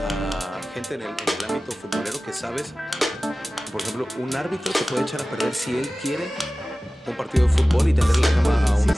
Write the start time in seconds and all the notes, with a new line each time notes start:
Already playing: D1 A3 D4 A4 D5, swell
0.10 finger snap, high conga
0.32 finger snap
0.40 A3 D4 D5, closed hi-hat, riser
0.62 closed hi-hat
0.84 closed hi-hat
1.06 D6
1.19 finger snap
1.27 G6, snare, closed hi-hat
1.40 finger snap
1.49 A3 D4 A4, closed hi-hat
1.71 closed hi-hat
1.92 A3 D4 A4 G6, finger snap, closed hi-hat
2.06 closed hi-hat
2.07 closed hi-hat
2.12 closed hi-hat
2.14 closed hi-hat
2.36 closed hi-hat
2.58 closed hi-hat
2.79 G6
2.93 finger snap
3.01 snare, closed hi-hat
3.23 A3 D4 A4, closed hi-hat
3.45 closed hi-hat
3.58 finger snap
3.67 closed hi-hat
3.79 finger snap, closed hi-hat
3.85 C5, closed hi-hat
3.88 closed hi-hat
4.10 closed hi-hat
4.32 closed hi-hat
4.66 finger snap
4.75 snare, closed hi-hat
4.88 finger snap
4.97 A3 D4 A4, closed hi-hat
5.19 closed hi-hat
5.40 A3 D4 A4, finger snap, closed hi-hat
5.53 closed hi-hat
5.55 closed hi-hat
5.59 closed hi-hat
5.62 closed hi-hat
5.84 closed hi-hat
6.06 closed hi-hat
6.40 finger snap
7.36 D2 A3 D4 D5, kick, closed hi-hat
7.58 finger snap, closed hi-hat
7.71 finger snap, high conga
7.79 closed hi-hat, low conga
8.01 D2 D6, kick, open hi-hat
8.14 finger snap
8.23 G6, snare, closed hi-hat
8.36 high conga
8.45 C2 A3 D4 A4, closed hi-hat
8.67 closed hi-hat
8.88 A3 D4 A4 G6, closed hi-hat, high conga